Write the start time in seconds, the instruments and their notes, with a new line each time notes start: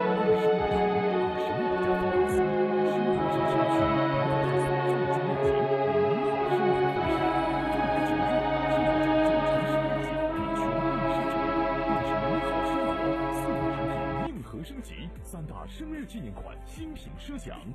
Already playing: violin section A5
0.03 cello section F#2, harp F#2, viola section A4, violin section D#5 F#5
0.32 harp F#3
0.57 harp A3, viola section G#4
0.84 harp D#4
1.08 viola section F#4, harp F#4, violin section D#5 A5
1.35 harp A4
1.61 harp F#4, violin section C#5
1.87 harp A4
2.13 harp G#2, cello section G#2, violin section C5 G#5
2.40 harp D#3
2.65 harp G#3, violin section D#5
2.92 harp C4
3.18 cello section C#3, harp C#3, viola section E4, violin section C#5 G#5
3.44 harp A3
3.71 violin section F#5
4.24 viola section F#4, harp A4, violin section A5
4.50 harp C#5
4.78 harp A4, violin section A5
5.06 harp C#5
5.32 viola section G#4, harp A4, violin section C#5 E5 G#5
5.60 harp F#4
5.87 harp A3, violin section E5
6.16 harp C#4
6.42 harp C#3, viola section F#4, violin section D#5 F#5
6.70 harp G#3
6.99 harp C4, viola section E4
7.28 harp F#4
7.57 viola section D#4, harp G#4, violin section F#5 G#5
7.90 harp C5
8.23 harp G#4, violin section F#5
8.55 harp C5
8.89 harp G#4, violin section F#5 G#5
9.26 harp F#4
9.63 harp G#3
10.02 harp C4
10.34 harp C#3, cello section C#3, viola section E4, violin section C#5 E5 G#5
10.43 harp G#3
10.50 harp C#4
10.57 harp G#4
10.65 harp C#5